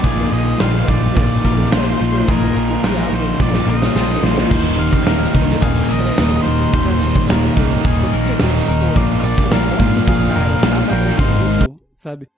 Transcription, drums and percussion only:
0.04 kick loud
0.04 open hi-hat medium
0.60 snare loud
0.60 open hi-hat medium
0.60 tambourine medium
0.88 kick medium
1.17 kick loud
1.17 open hi-hat medium
1.45 kick medium
1.72 snare loud
1.72 open hi-hat medium
1.72 tambourine medium
2.28 kick loud
2.28 open hi-hat medium
2.83 snare loud
2.83 open hi-hat medium
2.83 tambourine medium
3.40 kick loud
3.40 snare medium
3.54 snare medium
3.82 snare medium
3.95 snare medium
3.95 tambourine medium
4.24 snare medium
4.38 snare medium
4.51 kick loud
4.51 crash loud
4.78 open hi-hat medium
4.78 tambourine medium
4.93 kick medium
5.06 snare loud
5.06 open hi-hat medium
5.06 tambourine loud
5.35 kick medium
5.35 open hi-hat medium
5.62 kick loud
5.62 open hi-hat medium
5.62 tambourine medium
5.90 open hi-hat medium
5.90 tambourine medium
6.05 snare soft
6.18 snare loud
6.18 open hi-hat medium
6.18 tambourine loud
6.45 open hi-hat medium
6.45 tambourine medium
6.74 kick loud
6.74 open hi-hat medium
7.01 open hi-hat medium
7.01 tambourine medium
7.15 kick medium
7.28 snare loud
7.28 open hi-hat medium
7.28 tambourine loud
7.44 snare soft
7.57 kick medium
7.57 open hi-hat medium
7.84 kick loud
7.84 open hi-hat medium
7.84 tambourine medium
8.13 open hi-hat medium
8.13 tambourine medium
8.26 snare soft
8.39 snare loud
8.39 open hi-hat loud
8.39 tambourine loud
8.68 open hi-hat medium
8.68 tambourine medium
8.95 kick loud
8.95 open hi-hat medium
9.24 open hi-hat medium
9.24 tambourine medium
9.38 kick medium
9.52 snare loud
9.52 open hi-hat medium
9.52 tambourine medium
9.79 kick medium
9.79 open hi-hat medium
10.07 kick loud
10.07 open hi-hat medium
10.07 tambourine medium
10.35 open hi-hat medium
10.35 tambourine medium
10.63 snare loud
10.63 open hi-hat medium
10.63 tambourine medium
10.91 open hi-hat medium
10.91 tambourine medium
11.19 kick loud
11.19 open hi-hat medium
11.19 tambourine soft
11.47 open hi-hat medium
11.47 tambourine medium
11.61 kick medium

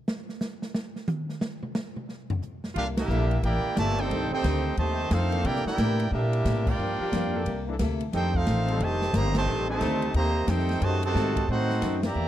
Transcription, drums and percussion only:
0.08 snare loud
0.29 snare soft
0.41 snare medium
0.41 hi-hat pedal medium
0.62 snare medium
0.75 snare loud
0.96 snare soft
1.08 hi-hat pedal medium
1.08 high tom loud
1.29 snare soft
1.41 snare loud
1.63 mid tom medium
1.75 snare loud
1.75 hi-hat pedal medium
1.96 mid tom medium
2.09 snare soft
2.30 floor tom loud
2.42 floor tom soft
2.42 hi-hat pedal medium
2.64 snare soft
2.76 kick soft
2.76 ride medium
2.97 snare loud
2.97 ride medium
3.10 hi-hat pedal medium
3.31 ride medium
3.43 kick soft
3.43 ride medium
3.77 kick soft
3.77 snare medium
3.77 hi-hat pedal medium
3.77 ride medium
3.98 ride medium
4.10 kick soft
4.10 ride medium
4.44 kick soft
4.44 snare medium
4.44 hi-hat pedal medium
4.44 ride medium
4.77 kick soft
4.77 ride medium
5.11 kick soft
5.11 snare medium
5.11 hi-hat pedal medium
5.11 ride medium
5.32 ride medium
5.44 kick soft
5.44 ride medium
5.56 snare soft
5.67 snare medium
5.78 kick soft
5.78 snare medium
5.78 hi-hat pedal soft
5.78 ride medium
6.00 ride medium
6.11 kick soft
6.33 ride medium
6.45 kick soft
6.45 snare medium
6.45 hi-hat pedal medium
6.45 ride medium
6.67 kick loud
6.67 crash medium
7.12 kick soft
7.12 snare medium
7.12 hi-hat pedal medium
7.12 ride medium
7.46 kick soft
7.46 ride medium
7.79 kick soft
7.79 snare medium
7.79 hi-hat pedal medium
7.79 ride medium
8.01 ride medium
8.13 kick soft
8.13 snare soft
8.13 ride medium
8.34 kick medium
8.47 snare medium
8.47 hi-hat pedal medium
8.47 ride medium
8.68 ride medium
8.80 kick soft
8.80 ride medium
9.02 snare medium
9.14 kick soft
9.14 snare medium
9.14 hi-hat pedal medium
9.14 ride medium
9.35 snare loud
9.35 ride medium
9.80 kick soft
9.80 snare medium
9.80 hi-hat pedal medium
9.80 ride medium
10.02 ride medium
10.14 kick soft
10.14 ride medium
10.48 kick soft
10.48 snare medium
10.48 hi-hat pedal medium
10.48 ride medium
10.59 snare soft
10.69 snare medium
10.69 ride medium
10.81 kick soft
10.81 ride medium
11.03 ride medium
11.15 kick soft
11.15 snare medium
11.15 hi-hat pedal medium
11.36 kick medium
11.36 ride medium
11.48 kick soft
11.70 snare soft
11.82 kick soft
11.82 snare medium
11.82 hi-hat pedal medium
11.82 ride loud
12.03 snare medium
12.03 ride medium

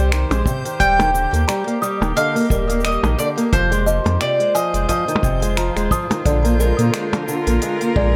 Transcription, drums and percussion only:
0.12 finger snap loud
0.12 open hi-hat medium
0.12 shaker soft
0.31 finger snap soft
0.31 open hi-hat soft
0.31 percussion blips medium
0.31 shaker soft
0.46 kick loud
0.46 shaker medium
0.65 open hi-hat soft
0.65 shaker soft
0.80 kick loud
0.80 open hi-hat soft
0.80 shaker soft
1.00 open hi-hat soft
1.00 percussion blips medium
1.00 shaker soft
1.15 shaker medium
1.34 open hi-hat soft
1.34 shaker soft
1.49 finger snap medium
1.49 open hi-hat medium
1.49 shaker soft
1.68 open hi-hat soft
1.83 shaker medium
2.02 percussion blips medium
2.02 shaker soft
2.17 open hi-hat medium
2.17 shaker soft
2.36 open hi-hat soft
2.36 shaker soft
2.38 open hi-hat soft
2.40 open hi-hat soft
2.42 open hi-hat soft
2.46 open hi-hat soft
2.48 kick loud
2.48 open hi-hat soft
2.48 shaker medium
2.70 open hi-hat soft
2.70 shaker soft
2.80 shaker soft
2.85 finger snap loud
2.85 open hi-hat medium
2.85 shaker soft
2.91 shaker soft
3.04 percussion blips medium
3.04 shaker soft
3.19 shaker medium
3.38 open hi-hat soft
3.38 shaker soft
3.53 kick loud
3.53 open hi-hat medium
3.53 shaker soft
3.72 open hi-hat soft
3.72 shaker soft
3.87 shaker medium
4.06 open hi-hat soft
4.06 percussion blips medium
4.21 finger snap loud
4.21 open hi-hat medium
4.21 shaker soft
4.40 open hi-hat soft
4.56 shaker medium
4.74 open hi-hat soft
4.74 shaker soft
4.89 kick medium
4.89 open hi-hat medium
4.89 shaker soft
5.08 open hi-hat soft
5.08 shaker soft
5.16 percussion blips medium
5.23 kick loud
5.23 shaker medium
5.42 open hi-hat soft
5.42 shaker soft
5.57 finger snap loud
5.57 open hi-hat medium
5.57 shaker soft
5.77 finger snap soft
5.77 open hi-hat soft
5.77 shaker soft
5.91 kick loud
5.91 shaker medium
6.11 open hi-hat soft
6.11 percussion blips medium
6.11 shaker soft
6.26 kick loud
6.26 open hi-hat medium
6.26 shaker soft
6.45 open hi-hat soft
6.45 shaker soft
6.60 shaker medium
6.79 open hi-hat soft
6.79 shaker soft
6.94 finger snap loud
6.94 open hi-hat medium
6.94 shaker soft
7.13 open hi-hat soft
7.13 percussion blips medium
7.28 shaker medium
7.47 open hi-hat soft
7.47 shaker soft
7.62 open hi-hat medium
7.62 shaker soft
7.81 open hi-hat soft
7.81 shaker soft
7.96 kick loud

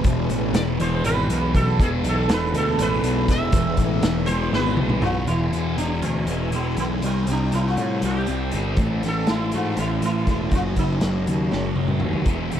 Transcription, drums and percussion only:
0.04 kick loud
0.04 closed hi-hat medium
0.30 closed hi-hat medium
0.54 snare loud
0.54 closed hi-hat medium
0.80 closed hi-hat medium
1.04 closed hi-hat medium
1.30 closed hi-hat medium
1.55 kick medium
1.55 closed hi-hat medium
1.80 kick loud
1.80 closed hi-hat medium
2.04 closed hi-hat medium
2.29 snare loud
2.29 closed hi-hat loud
2.54 closed hi-hat medium
2.79 closed hi-hat loud
3.04 closed hi-hat medium
3.28 kick medium
3.28 snare soft
3.28 closed hi-hat medium
3.52 kick loud
3.52 closed hi-hat loud
3.77 kick medium
3.77 closed hi-hat medium
4.03 snare loud
4.03 closed hi-hat medium
4.27 closed hi-hat medium
4.53 snare medium
4.77 high tom medium
4.89 mid tom medium
5.02 mid tom loud
5.27 closed hi-hat medium
5.53 closed hi-hat soft
5.78 closed hi-hat medium
6.02 closed hi-hat medium
6.27 closed hi-hat medium
6.52 closed hi-hat medium
6.77 closed hi-hat medium
7.02 closed hi-hat medium
7.27 closed hi-hat medium
7.52 closed hi-hat medium
7.77 closed hi-hat medium
8.02 closed hi-hat medium
8.27 closed hi-hat soft
8.51 closed hi-hat medium
8.76 kick medium
8.76 closed hi-hat medium
9.03 snare soft
9.03 closed hi-hat medium
9.27 snare loud
9.27 closed hi-hat medium
9.52 closed hi-hat medium
9.77 closed hi-hat medium
10.02 closed hi-hat medium
10.27 kick medium
10.27 snare soft
10.27 closed hi-hat medium
10.51 kick medium
10.51 closed hi-hat medium
10.76 kick medium
10.76 closed hi-hat medium
11.01 snare medium
11.01 closed hi-hat medium
11.27 closed hi-hat medium
11.52 snare soft
11.76 high tom medium
11.88 mid tom medium
12.00 mid tom medium
12.13 floor tom medium
12.25 kick medium
12.25 closed hi-hat medium
12.51 closed hi-hat medium

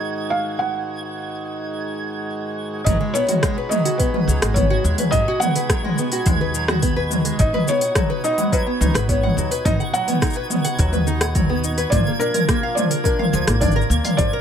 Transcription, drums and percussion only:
2.86 kick loud
2.86 mid tom medium
2.86 open hi-hat soft
2.86 shaker soft
3.15 shaker medium
3.29 mid tom medium
3.29 open hi-hat medium
3.29 shaker soft
3.43 kick loud
3.43 cross-stick medium
3.43 open hi-hat soft
3.43 shaker soft
3.71 mid tom medium
3.71 shaker medium
3.85 open hi-hat medium
3.85 shaker soft
4.00 kick medium
4.00 open hi-hat soft
4.00 shaker soft
4.14 mid tom medium
4.29 shaker medium
4.42 cross-stick medium
4.42 open hi-hat medium
4.42 shaker soft
4.56 kick loud
4.56 mid tom medium
4.56 open hi-hat soft
4.56 shaker soft
4.85 shaker medium
4.98 mid tom medium
4.98 open hi-hat medium
4.98 shaker soft
5.12 kick loud
5.12 open hi-hat soft
5.12 shaker soft
5.41 mid tom medium
5.41 shaker medium
5.56 open hi-hat medium
5.56 shaker soft
5.70 kick loud
5.70 cross-stick medium
5.70 open hi-hat soft
5.70 shaker soft
5.84 mid tom medium
5.98 shaker medium
6.12 open hi-hat medium
6.12 shaker soft
6.26 kick loud
6.26 mid tom medium
6.26 open hi-hat soft
6.26 shaker soft
6.55 shaker medium
6.68 cross-stick medium
6.68 mid tom medium
6.68 shaker soft
6.82 kick loud
6.82 open hi-hat medium
6.82 shaker soft
7.11 mid tom medium
7.11 shaker medium
7.25 open hi-hat medium
7.25 shaker soft
7.39 kick loud
7.39 open hi-hat soft
7.39 shaker soft
7.53 mid tom medium
7.68 shaker medium
7.81 open hi-hat medium
7.81 shaker soft
7.95 kick loud
7.95 cross-stick medium
7.95 mid tom medium
7.95 open hi-hat soft
7.95 shaker soft
8.24 shaker medium
8.38 mid tom medium
8.38 open hi-hat medium
8.38 shaker soft
8.40 mid tom medium
8.43 mid tom medium
8.46 mid tom soft
8.48 mid tom soft
8.50 kick loud
8.50 mid tom soft
8.50 open hi-hat soft
8.50 shaker soft
8.81 mid tom medium
8.81 shaker medium
8.95 cross-stick medium
8.95 open hi-hat medium
9.09 kick loud
9.09 open hi-hat soft
9.09 shaker soft
9.23 mid tom medium
9.38 shaker medium
9.52 open hi-hat medium
9.52 shaker soft
9.65 kick loud
9.65 mid tom medium
9.65 open hi-hat soft
9.65 shaker soft
9.80 shaker soft
9.94 shaker medium
10.08 mid tom medium
10.08 open hi-hat soft
10.08 shaker soft
10.22 kick loud
10.22 cross-stick medium
10.22 open hi-hat soft
10.22 shaker soft
10.26 shaker soft
10.30 shaker soft
10.33 shaker soft
10.50 mid tom medium
10.50 shaker medium
10.65 open hi-hat medium
10.65 shaker soft
10.79 kick loud
10.79 open hi-hat soft
10.79 shaker soft
10.92 mid tom medium
10.92 shaker soft
11.07 shaker medium
11.21 cross-stick medium
11.21 open hi-hat medium
11.35 kick loud
11.35 mid tom medium
11.35 open hi-hat soft
11.35 shaker soft
11.64 shaker medium
11.78 open hi-hat medium
11.78 shaker soft
11.92 kick loud
11.92 mid tom medium
11.92 open hi-hat soft
11.92 shaker soft
12.21 shaker medium
12.34 mid tom medium
12.34 open hi-hat medium
12.34 shaker soft
12.49 kick loud
12.49 cross-stick medium
12.49 open hi-hat soft
12.49 shaker soft
12.77 mid tom medium
12.77 shaker medium
12.91 open hi-hat medium
12.91 shaker soft
13.05 kick loud
13.05 open hi-hat soft
13.05 shaker soft
13.19 mid tom medium
13.33 shaker medium
13.47 cross-stick medium
13.47 open hi-hat medium
13.47 shaker soft
13.61 kick loud
13.61 mid tom medium
13.61 open hi-hat soft
13.61 shaker soft
13.72 shaker soft
13.81 shaker soft
13.91 shaker medium
14.05 mid tom medium
14.05 open hi-hat medium
14.05 shaker soft
14.19 kick loud
14.19 open hi-hat soft
14.19 shaker soft

